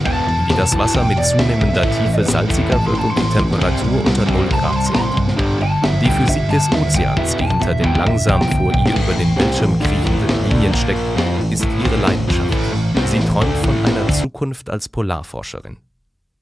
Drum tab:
CC |x-x-x-x-x-x-x-x-|x-x-x-x-x-x-x-x-|x-x-x-x-x-x-x-x-|x-x-x-x-x-x-x-x-|
HH |----------------|----------------|----------------|----------------|
SD |----o-------o--o|----o-------o--o|----o-------o--o|----o-------o---|
BD |o-----o-o-----o-|o-----o-o-----o-|o-----o-o-----o-|o-----o-o-----o-|

CC |----------------|x---------------|----------------|x---------------|
HH |----------------|--o-o-o-o-o-o-o-|o-o-o-o-o-o-o-o-|--o-o-o-o-o-o-o-|
SD |-----------o---o|----o-------o---|----o-------o---|----o-o-----o---|
BD |o-ooo-ooo-o-o-o-|o-------o-o---o-|o-------o-o---o-|o-------o-o---o-|